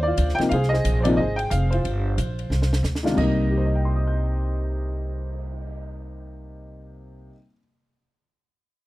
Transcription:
Already playing: D#2 C5
0.03 D5
0.07 F4
0.17 D2, kick, hi-hat pedal, ride
0.29 snare
0.35 C3 G5, muted upright bass stroke, ride
0.39 F3 A#3 D#4, snare
0.49 C2 F5, kick, ride
0.54 G#4 C5
0.63 snare
0.69 D#5
0.73 G#4 C5, snare
0.84 A#1, kick, hi-hat pedal, ride
1.01 C5 D5
1.05 C3 F3 A#3 D#4, ride
1.17 G#1 G#4 C5 D#5, kick
1.36 G5, ride
1.50 F1 F5, kick, hi-hat pedal, ride
1.70 F4 C5, ride
1.85 G1, kick, ride
2.18 A#1, kick, hi-hat pedal, ride
2.39 ride
2.50 C2, snare
2.62 snare
2.73 snare
2.83 D2, snare, hi-hat pedal
2.95 snare
3.03 D#3 G#3 D4 F4, snare
3.10 C3 G3
3.17 C2 A#3 D#5, kick, crash
3.22 D#4
3.38 cymbal swell
3.50 G4
3.58 C5
3.66 D#5
3.75 G5
3.85 C6
3.96 D#6
4.07 G6

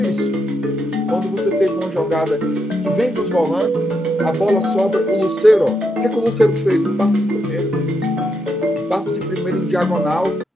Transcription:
Already playing: G#3 F#4
0.04 G#4 C#5, maracas
0.18 C#4 E4 G#4
0.33 C#3 E4 B4, maracas
0.48 C#4, maracas
0.63 C#3 C#4 G#4 A4
0.78 D4, maracas
0.93 A3, maracas
1.08 A3 C#5 F#5
1.22 maracas
1.37 A4 C#5, maracas
1.51 E4 D5
1.66 E4, maracas
1.81 D5, maracas
1.96 D3 G#4
2.11 D3 G#4, maracas
2.26 A4, maracas
2.41 D3 A3 D4 B4
2.56 F#4, maracas
2.70 F#3, maracas
2.85 F#3 A4 D5
3.01 maracas
3.15 F#4 A4, maracas
3.31 C#4 B4
3.45 C#4, maracas
3.60 B4, maracas
3.74 E3 A4
3.90 E3 A4, maracas
4.04 B4, maracas
4.19 E3 B3 E4 C#5
4.34 G#4, maracas
4.48 A3, maracas
4.63 A3 C#5 F#5
4.78 maracas
4.93 A4 C#5, maracas
5.07 E4 D5
5.22 E4, maracas
5.37 D5, maracas
5.52 C#5 D5
5.66 A3 D5, maracas
5.81 E5, maracas
5.96 A3 E4 A4 F#5
6.11 C#5, maracas
6.25 C#3, maracas
6.40 C#3 E4 A4
6.55 maracas
6.70 C#4 E4, maracas
6.85 G#3 F#4
7.00 G#3, maracas
7.14 F#4, maracas
7.29 E4 F#4
7.44 C#3 F#4, maracas
7.58 G#4, maracas
7.73 C#3 E3 C#4 A4
7.88 E4, maracas
8.02 A3, maracas
8.17 A3 C#5 F#5
8.33 maracas
8.46 A4 C#5, maracas
8.62 E4 D5
8.76 E4, maracas
8.91 D5, maracas
9.06 D3 G#4
9.21 D3 G#4, maracas
9.36 A4, maracas
9.51 D3 A3 D4 B4
9.81 F#3, maracas
9.95 F#3 A4 D5
10.10 maracas
10.25 F#4 A4, maracas
10.40 C#4 B4

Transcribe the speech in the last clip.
isso. Quando você teve uma jogada que vem dos volantes, a bola sobra, o Luceiro, ó, o que, que o Luceiro fez? Um passo de primeiro. Um passo de primeiro em diagonal,